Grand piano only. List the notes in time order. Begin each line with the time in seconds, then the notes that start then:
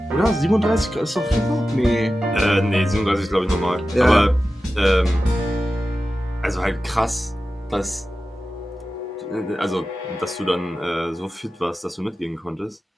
0.10 F3 A#3 D#4 G4
0.26 D#5 G5
0.62 D#3 A#3 D4 F4 C5 D#5
1.16 A#4 D5
1.32 D#3 A#3 D4 F4
1.85 A#4 D5
2.22 D#3 A#3 D4 F4 D5 F5
2.74 C5 D#5
3.49 F3 A#3 D#4 G4
5.14 A#2
5.22 F3 A#4
5.31 A#3
5.39 D4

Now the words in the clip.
Oder? 37 Grad ist doch Fieber? Nee. Äh, nee, 37 ist glaube ich normal. Ja. Aber, ähm, also halt krass, dass, äh, also, dass du dann äh, so fit warst, dass du mitgehen konntest.